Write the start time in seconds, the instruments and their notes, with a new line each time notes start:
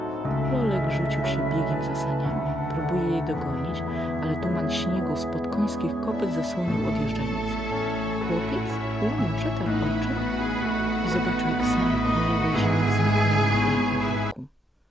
Already playing: french horn section F#3 C4, bassoon A3, grand piano C4 D#4 F#4, clarinet D4, cor anglais A4
0.24 grand piano C#2, french horn section A3 C#4, bassoon A3, clarinet C#4, flute E5
0.74 bassoon G#3, grand piano E4 A4
1.22 bassoon F#3, clarinet C#4, grand piano C#4 E4 A4, cor anglais B4
1.72 bassoon E3, grand piano E4 A4, flute A5
2.23 grand piano D2, bassoon A3, french horn section D4, clarinet D4, cor anglais A4, flute F#5
2.79 bassoon A3, grand piano D4 A4
3.31 grand piano E2, french horn section G#3 B3, bassoon B3, clarinet E4, cor anglais G#4, flute E5
3.88 grand piano B3 E4
4.42 grand piano G#3 B3 E4, bassoon C#4
4.96 bassoon B3, grand piano B3 E4
5.50 grand piano G#3 B3 E4, bassoon C#4
6.09 grand piano B3 E4, bassoon D4, cello section E4, violin section E5, flute E5
6.67 double bass section A1, timpani A2, grand piano A2, french horn section A3 C#4, cello section A4, violin section A5, flute A5
7.21 grand piano A3, viola section A3 E4, violin section C#5 E5
7.72 double bass section A1, grand piano C#4, cor anglais C#5
8.21 viola section A3 E4, cello section F#4, grand piano A4, cor anglais B4, violin section C#5 E5 F#5, flute F#5
8.69 double bass section A1, grand piano C#4, cello section E4, cor anglais C#5, violin section E5, flute E5
9.18 grand piano E3, viola section A3 E4, violin section C#5 E5, cor anglais E5
9.66 double bass section A1, grand piano A2, french horn section B3 D#4, viola section B3 D#4, cello section D#4, violin section B4 D#5 B5, flute D#5, cor anglais F#5
9.91 cello section E4, flute E5, violin section E5
10.15 grand piano B3, viola section B3 D#4, cello section F#4, violin section B4 F#5 B5, flute F#5
10.39 cello section G#4, violin section G#5, flute G#5
10.63 double bass section A1, grand piano A3, cello section F#4, flute F#5, violin section F#5
11.11 viola section B3 D#4, violin section B4 B5, grand piano B4
11.57 double bass section A1, grand piano B3, cello section F#4, cor anglais D#5, flute F#5, violin section F#5
11.81 cello section E4, flute E5, violin section E5
12.06 grand piano A3, viola section B3 D#4, cello section D#4, violin section B4 D#5 B5, flute D#5
12.29 cello section F#4, flute F#5, violin section F#5
12.53 double bass section G#1, grand piano G#2, french horn section B3 E4, cello section G#4, cor anglais E5, flute G#5, violin section G#5
13.02 grand piano G#3, viola section B3 E4, violin section B4 G#5
13.50 double bass section G#1, grand piano B3, cor anglais C#5
14.00 viola section B3 E4, cello section E4, grand piano G#4, cor anglais B4, violin section B4 E5 G#5, flute E5